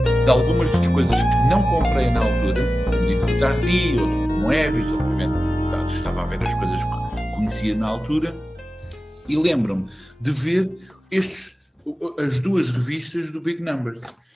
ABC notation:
X:1
M:12/8
L:1/8
Q:3/8=56
K:Bb
V:1 name="Electric slide guitar"
B2 z _a2 f c =B _B _A F E- | E4- E z _a2 f c =B _B | c _A F E F E C2 z4 |]
V:2 name="Tonewheel organ"
[_A,B,Cd]12 | [=E,_A,_GB] [=G,_EF=A]4- [G,EFA] [_A,B,CD]6 | [F,A,Eg]6 [=E,CDB]6 |]
V:3 name="Analog synth bass" clef=bass
B,,,2 F,, B,,,2 B,,, B,,,2 B,,, B,,,3 | F,,,2 C,, F,,,2 F,,, B,,,2 B,,, B,,,3 | F,,,2 C,, F,,,2 F,,, C,,2 C,, C,,3 |]